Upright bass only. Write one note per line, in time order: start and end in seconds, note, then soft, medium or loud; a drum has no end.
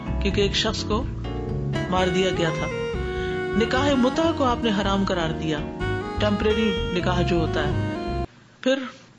0.08 0.18 B1 loud
0.31 0.41 A1 loud
0.42 0.53 B1 loud
0.56 muted upright bass stroke soft
0.67 0.88 F#2 medium
0.91 1.01 B1 medium
1.01 1.45 A#1 medium
1.49 1.70 C#2 loud
1.73 1.94 D2 medium
1.97 2.08 D#2 medium
2.21 muted upright bass stroke soft
2.32 2.54 D#3 medium
2.57 2.79 A#1 medium
2.81 muted upright bass stroke soft
2.93 3.04 C#2 medium
3.05 muted upright bass stroke soft
3.17 3.38 F#2 medium
3.53 3.74 D#2 medium
3.76 3.87 G#2 medium
3.88 3.99 D#3 medium
4.13 muted upright bass stroke soft
4.24 4.46 F#2 medium
4.48 4.81 D#2 medium
4.83 5.05 A#1 medium
5.09 muted upright bass stroke soft
5.21 5.42 D#2 medium
5.57 5.68 D#2 medium
5.69 muted upright bass stroke soft
5.81 5.91 G#1 medium
6.05 muted upright bass stroke soft
6.17 6.38 G#2 medium
6.40 6.62 D#2 medium
6.64 muted upright bass stroke soft
6.76 6.87 F#1 medium
6.89 muted upright bass stroke soft
7.00 7.22 C2 medium
7.35 7.57 G#1 medium
7.59 7.70 C2 medium
7.71 7.82 G#2 medium
7.94 muted upright bass stroke soft
8.06 8.25 C2 medium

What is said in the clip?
کیونکہ ایک شخص کو مار دیا گیا تھا نکاح متا کو آپ نے حرام کرار دیا ٹیمپرری نکاح جو ہوتا ہے پھر